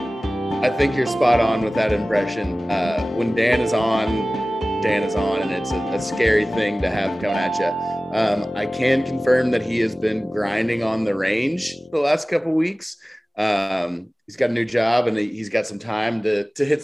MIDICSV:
0, 0, Header, 1, 7, 480
1, 0, Start_track
1, 0, Key_signature, -1, "major"
1, 0, Tempo, 547945
1, 681, Time_signature, 4, 2, 24, 8
1, 12466, End_track
2, 0, Start_track
2, 0, Title_t, "Clean electric guitar"
2, 0, Program_c, 0, 27
2, 0, Note_on_c, 0, 67, 73
2, 172, Note_off_c, 0, 67, 0
2, 211, Note_on_c, 0, 67, 63
2, 891, Note_off_c, 0, 67, 0
2, 935, Note_on_c, 0, 65, 76
2, 1376, Note_off_c, 0, 65, 0
2, 3089, Note_on_c, 0, 69, 90
2, 3319, Note_off_c, 0, 69, 0
2, 3565, Note_on_c, 0, 69, 70
2, 4011, Note_off_c, 0, 69, 0
2, 4043, Note_on_c, 0, 69, 78
2, 4728, Note_off_c, 0, 69, 0
2, 4755, Note_on_c, 0, 67, 71
2, 5206, Note_off_c, 0, 67, 0
2, 6387, Note_on_c, 0, 77, 65
2, 6440, Note_on_c, 0, 79, 56
2, 6490, Note_off_c, 0, 79, 0
2, 6494, Note_on_c, 0, 81, 77
2, 10361, Note_off_c, 0, 77, 0
2, 10468, Note_off_c, 0, 81, 0
2, 12466, End_track
3, 0, Start_track
3, 0, Title_t, "Steel-string acoustic guitar"
3, 0, Program_c, 1, 25
3, 0, Note_on_c, 1, 48, 69
3, 0, Note_on_c, 1, 58, 59
3, 0, Note_on_c, 1, 64, 58
3, 198, Note_off_c, 1, 48, 0
3, 202, Note_on_c, 1, 52, 60
3, 203, Note_off_c, 1, 64, 0
3, 215, Note_on_c, 1, 64, 54
3, 441, Note_off_c, 1, 58, 0
3, 451, Note_on_c, 1, 58, 54
3, 654, Note_off_c, 1, 52, 0
3, 659, Note_off_c, 1, 58, 0
3, 661, Note_off_c, 1, 64, 0
3, 699, Note_on_c, 1, 48, 67
3, 705, Note_on_c, 1, 57, 59
3, 712, Note_on_c, 1, 60, 57
3, 924, Note_off_c, 1, 60, 0
3, 935, Note_on_c, 1, 60, 58
3, 1168, Note_off_c, 1, 48, 0
3, 1172, Note_on_c, 1, 50, 59
3, 1407, Note_off_c, 1, 50, 0
3, 1415, Note_on_c, 1, 48, 63
3, 1627, Note_off_c, 1, 57, 0
3, 1648, Note_off_c, 1, 48, 0
3, 1649, Note_off_c, 1, 60, 0
3, 1661, Note_on_c, 1, 46, 70
3, 1668, Note_on_c, 1, 57, 46
3, 1677, Note_on_c, 1, 69, 61
3, 1904, Note_on_c, 1, 62, 56
3, 2136, Note_on_c, 1, 45, 57
3, 2369, Note_off_c, 1, 45, 0
3, 2382, Note_on_c, 1, 43, 59
3, 2586, Note_off_c, 1, 62, 0
3, 2587, Note_off_c, 1, 57, 0
3, 2593, Note_off_c, 1, 69, 0
3, 2611, Note_off_c, 1, 43, 0
3, 2612, Note_off_c, 1, 46, 0
3, 2614, Note_on_c, 1, 41, 65
3, 2621, Note_on_c, 1, 57, 56
3, 2629, Note_on_c, 1, 60, 57
3, 2634, Note_on_c, 1, 67, 65
3, 2856, Note_off_c, 1, 60, 0
3, 2871, Note_on_c, 1, 60, 55
3, 3094, Note_on_c, 1, 53, 64
3, 3095, Note_off_c, 1, 67, 0
3, 3105, Note_on_c, 1, 67, 63
3, 3319, Note_off_c, 1, 57, 0
3, 3329, Note_on_c, 1, 57, 54
3, 3539, Note_off_c, 1, 57, 0
3, 3541, Note_off_c, 1, 53, 0
3, 3547, Note_off_c, 1, 67, 0
3, 3569, Note_off_c, 1, 41, 0
3, 3569, Note_on_c, 1, 48, 62
3, 3577, Note_off_c, 1, 60, 0
3, 3577, Note_on_c, 1, 58, 46
3, 3584, Note_on_c, 1, 64, 53
3, 3590, Note_on_c, 1, 67, 66
3, 3793, Note_off_c, 1, 64, 0
3, 3803, Note_on_c, 1, 64, 55
3, 4034, Note_off_c, 1, 67, 0
3, 4035, Note_on_c, 1, 52, 58
3, 4044, Note_on_c, 1, 67, 60
3, 4047, Note_off_c, 1, 48, 0
3, 4268, Note_off_c, 1, 58, 0
3, 4279, Note_on_c, 1, 58, 54
3, 4492, Note_off_c, 1, 52, 0
3, 4494, Note_off_c, 1, 58, 0
3, 4496, Note_off_c, 1, 64, 0
3, 4497, Note_off_c, 1, 67, 0
3, 4521, Note_on_c, 1, 48, 64
3, 4527, Note_on_c, 1, 57, 52
3, 4534, Note_on_c, 1, 60, 54
3, 4750, Note_off_c, 1, 60, 0
3, 4760, Note_on_c, 1, 60, 55
3, 4992, Note_on_c, 1, 53, 57
3, 4993, Note_off_c, 1, 60, 0
3, 5003, Note_off_c, 1, 48, 0
3, 5004, Note_on_c, 1, 60, 49
3, 5232, Note_off_c, 1, 57, 0
3, 5243, Note_on_c, 1, 57, 50
3, 5451, Note_off_c, 1, 53, 0
3, 5456, Note_off_c, 1, 57, 0
3, 5470, Note_on_c, 1, 46, 61
3, 5477, Note_on_c, 1, 57, 54
3, 5478, Note_off_c, 1, 60, 0
3, 5481, Note_on_c, 1, 62, 54
3, 5490, Note_on_c, 1, 69, 61
3, 5699, Note_off_c, 1, 62, 0
3, 5710, Note_on_c, 1, 62, 53
3, 5947, Note_on_c, 1, 45, 53
3, 6174, Note_off_c, 1, 45, 0
3, 6410, Note_off_c, 1, 62, 0
3, 6413, Note_off_c, 1, 57, 0
3, 6420, Note_off_c, 1, 69, 0
3, 6422, Note_on_c, 1, 41, 52
3, 6437, Note_off_c, 1, 46, 0
3, 6438, Note_on_c, 1, 53, 50
3, 7166, Note_on_c, 1, 72, 57
3, 7218, Note_on_c, 1, 77, 59
3, 10432, Note_off_c, 1, 41, 0
3, 10448, Note_off_c, 1, 53, 0
3, 11175, Note_off_c, 1, 72, 0
3, 11228, Note_off_c, 1, 77, 0
3, 12466, End_track
4, 0, Start_track
4, 0, Title_t, "Tuba"
4, 0, Program_c, 2, 58
4, 0, Note_on_c, 2, 36, 78
4, 97, Note_off_c, 2, 36, 0
4, 213, Note_on_c, 2, 43, 85
4, 582, Note_off_c, 2, 43, 0
4, 695, Note_on_c, 2, 36, 90
4, 877, Note_off_c, 2, 36, 0
4, 937, Note_on_c, 2, 36, 87
4, 1029, Note_off_c, 2, 36, 0
4, 1063, Note_on_c, 2, 36, 68
4, 1519, Note_off_c, 2, 36, 0
4, 1658, Note_on_c, 2, 34, 80
4, 2026, Note_off_c, 2, 34, 0
4, 2139, Note_on_c, 2, 41, 85
4, 2506, Note_off_c, 2, 41, 0
4, 2616, Note_on_c, 2, 29, 90
4, 2798, Note_off_c, 2, 29, 0
4, 2850, Note_on_c, 2, 29, 96
4, 2945, Note_off_c, 2, 29, 0
4, 2978, Note_on_c, 2, 29, 72
4, 3252, Note_off_c, 2, 29, 0
4, 3568, Note_on_c, 2, 36, 73
4, 3940, Note_off_c, 2, 36, 0
4, 4048, Note_on_c, 2, 43, 80
4, 4420, Note_off_c, 2, 43, 0
4, 4530, Note_on_c, 2, 36, 86
4, 4714, Note_off_c, 2, 36, 0
4, 4761, Note_on_c, 2, 36, 81
4, 4861, Note_off_c, 2, 36, 0
4, 4890, Note_on_c, 2, 36, 68
4, 5352, Note_off_c, 2, 36, 0
4, 5485, Note_on_c, 2, 34, 81
4, 5859, Note_off_c, 2, 34, 0
4, 5956, Note_on_c, 2, 41, 69
4, 6333, Note_off_c, 2, 41, 0
4, 6435, Note_on_c, 2, 29, 73
4, 10410, Note_off_c, 2, 29, 0
4, 12466, End_track
5, 0, Start_track
5, 0, Title_t, "Muted clean electric guitar strokes"
5, 3323, Note_on_c, 9, 29, 86
5, 3410, Note_off_c, 9, 29, 0
5, 12466, End_track
6, 0, Start_track
6, 0, Title_t, "Muted steel-string acoustic guitar strokes"
6, 1665, Note_on_c, 9, 29, 55
6, 1753, Note_off_c, 9, 29, 0
6, 4541, Note_on_c, 9, 29, 58
6, 4629, Note_off_c, 9, 29, 0
6, 6177, Note_on_c, 9, 29, 54
6, 6265, Note_off_c, 9, 29, 0
6, 6458, Note_on_c, 9, 29, 52
6, 6545, Note_off_c, 9, 29, 0
6, 12466, End_track
7, 0, Start_track
7, 0, Title_t, "Drums"
7, 204, Note_on_c, 9, 38, 22
7, 209, Note_on_c, 9, 36, 76
7, 292, Note_off_c, 9, 38, 0
7, 297, Note_off_c, 9, 36, 0
7, 441, Note_on_c, 9, 64, 55
7, 450, Note_on_c, 9, 68, 55
7, 458, Note_on_c, 9, 38, 66
7, 528, Note_off_c, 9, 64, 0
7, 537, Note_off_c, 9, 68, 0
7, 546, Note_off_c, 9, 38, 0
7, 570, Note_on_c, 9, 63, 60
7, 658, Note_off_c, 9, 63, 0
7, 693, Note_on_c, 9, 68, 56
7, 695, Note_on_c, 9, 36, 74
7, 697, Note_on_c, 9, 38, 69
7, 781, Note_off_c, 9, 68, 0
7, 782, Note_off_c, 9, 36, 0
7, 784, Note_off_c, 9, 38, 0
7, 1165, Note_on_c, 9, 68, 64
7, 1175, Note_on_c, 9, 36, 80
7, 1181, Note_on_c, 9, 38, 62
7, 1252, Note_off_c, 9, 68, 0
7, 1262, Note_off_c, 9, 36, 0
7, 1269, Note_off_c, 9, 38, 0
7, 1303, Note_on_c, 9, 38, 60
7, 1390, Note_off_c, 9, 38, 0
7, 1410, Note_on_c, 9, 63, 56
7, 1410, Note_on_c, 9, 64, 57
7, 1497, Note_off_c, 9, 63, 0
7, 1497, Note_off_c, 9, 64, 0
7, 1531, Note_on_c, 9, 68, 59
7, 1537, Note_on_c, 9, 38, 66
7, 1538, Note_on_c, 9, 63, 56
7, 1619, Note_off_c, 9, 68, 0
7, 1625, Note_off_c, 9, 38, 0
7, 1625, Note_off_c, 9, 63, 0
7, 1653, Note_on_c, 9, 36, 81
7, 1741, Note_off_c, 9, 36, 0
7, 1889, Note_on_c, 9, 68, 56
7, 1893, Note_on_c, 9, 63, 64
7, 1901, Note_on_c, 9, 38, 67
7, 1976, Note_off_c, 9, 68, 0
7, 1981, Note_off_c, 9, 63, 0
7, 1989, Note_off_c, 9, 38, 0
7, 2134, Note_on_c, 9, 38, 22
7, 2135, Note_on_c, 9, 36, 67
7, 2221, Note_off_c, 9, 38, 0
7, 2222, Note_off_c, 9, 36, 0
7, 2262, Note_on_c, 9, 38, 23
7, 2350, Note_off_c, 9, 38, 0
7, 2369, Note_on_c, 9, 68, 60
7, 2375, Note_on_c, 9, 64, 57
7, 2381, Note_on_c, 9, 38, 65
7, 2457, Note_off_c, 9, 68, 0
7, 2462, Note_off_c, 9, 64, 0
7, 2468, Note_off_c, 9, 38, 0
7, 2497, Note_on_c, 9, 63, 73
7, 2585, Note_off_c, 9, 63, 0
7, 2605, Note_on_c, 9, 38, 62
7, 2611, Note_on_c, 9, 36, 76
7, 2611, Note_on_c, 9, 68, 56
7, 2693, Note_off_c, 9, 38, 0
7, 2698, Note_off_c, 9, 36, 0
7, 2699, Note_off_c, 9, 68, 0
7, 3087, Note_on_c, 9, 38, 61
7, 3089, Note_on_c, 9, 68, 57
7, 3091, Note_on_c, 9, 36, 79
7, 3175, Note_off_c, 9, 38, 0
7, 3176, Note_off_c, 9, 68, 0
7, 3178, Note_off_c, 9, 36, 0
7, 3216, Note_on_c, 9, 38, 60
7, 3304, Note_off_c, 9, 38, 0
7, 3329, Note_on_c, 9, 63, 59
7, 3329, Note_on_c, 9, 64, 64
7, 3417, Note_off_c, 9, 63, 0
7, 3417, Note_off_c, 9, 64, 0
7, 3445, Note_on_c, 9, 68, 64
7, 3456, Note_on_c, 9, 38, 65
7, 3459, Note_on_c, 9, 63, 63
7, 3532, Note_off_c, 9, 68, 0
7, 3543, Note_off_c, 9, 38, 0
7, 3546, Note_off_c, 9, 63, 0
7, 3569, Note_on_c, 9, 36, 77
7, 3657, Note_off_c, 9, 36, 0
7, 3802, Note_on_c, 9, 38, 63
7, 3804, Note_on_c, 9, 68, 58
7, 3805, Note_on_c, 9, 63, 66
7, 3889, Note_off_c, 9, 38, 0
7, 3892, Note_off_c, 9, 63, 0
7, 3892, Note_off_c, 9, 68, 0
7, 4047, Note_on_c, 9, 36, 75
7, 4047, Note_on_c, 9, 38, 21
7, 4134, Note_off_c, 9, 38, 0
7, 4135, Note_off_c, 9, 36, 0
7, 4285, Note_on_c, 9, 64, 63
7, 4286, Note_on_c, 9, 68, 55
7, 4291, Note_on_c, 9, 38, 62
7, 4372, Note_off_c, 9, 64, 0
7, 4374, Note_off_c, 9, 68, 0
7, 4379, Note_off_c, 9, 38, 0
7, 4409, Note_on_c, 9, 63, 72
7, 4496, Note_off_c, 9, 63, 0
7, 4526, Note_on_c, 9, 36, 77
7, 4530, Note_on_c, 9, 38, 62
7, 4531, Note_on_c, 9, 68, 54
7, 4614, Note_off_c, 9, 36, 0
7, 4617, Note_off_c, 9, 38, 0
7, 4619, Note_off_c, 9, 68, 0
7, 4997, Note_on_c, 9, 38, 57
7, 4998, Note_on_c, 9, 68, 58
7, 5003, Note_on_c, 9, 36, 76
7, 5085, Note_off_c, 9, 38, 0
7, 5086, Note_off_c, 9, 68, 0
7, 5091, Note_off_c, 9, 36, 0
7, 5129, Note_on_c, 9, 38, 54
7, 5217, Note_off_c, 9, 38, 0
7, 5246, Note_on_c, 9, 64, 62
7, 5333, Note_off_c, 9, 64, 0
7, 5362, Note_on_c, 9, 38, 63
7, 5362, Note_on_c, 9, 68, 56
7, 5370, Note_on_c, 9, 63, 55
7, 5450, Note_off_c, 9, 38, 0
7, 5450, Note_off_c, 9, 68, 0
7, 5457, Note_off_c, 9, 63, 0
7, 5480, Note_on_c, 9, 36, 71
7, 5567, Note_off_c, 9, 36, 0
7, 5719, Note_on_c, 9, 38, 59
7, 5720, Note_on_c, 9, 68, 54
7, 5727, Note_on_c, 9, 63, 58
7, 5807, Note_off_c, 9, 38, 0
7, 5808, Note_off_c, 9, 68, 0
7, 5814, Note_off_c, 9, 63, 0
7, 5953, Note_on_c, 9, 38, 20
7, 5957, Note_on_c, 9, 36, 69
7, 6041, Note_off_c, 9, 38, 0
7, 6044, Note_off_c, 9, 36, 0
7, 6082, Note_on_c, 9, 63, 54
7, 6082, Note_on_c, 9, 64, 53
7, 6169, Note_off_c, 9, 63, 0
7, 6169, Note_off_c, 9, 64, 0
7, 6195, Note_on_c, 9, 38, 65
7, 6199, Note_on_c, 9, 68, 55
7, 6282, Note_off_c, 9, 38, 0
7, 6287, Note_off_c, 9, 68, 0
7, 6320, Note_on_c, 9, 63, 65
7, 6408, Note_off_c, 9, 63, 0
7, 6425, Note_on_c, 9, 38, 67
7, 6431, Note_on_c, 9, 68, 82
7, 6446, Note_on_c, 9, 63, 74
7, 6512, Note_off_c, 9, 38, 0
7, 6519, Note_off_c, 9, 68, 0
7, 6534, Note_off_c, 9, 63, 0
7, 12466, End_track
0, 0, End_of_file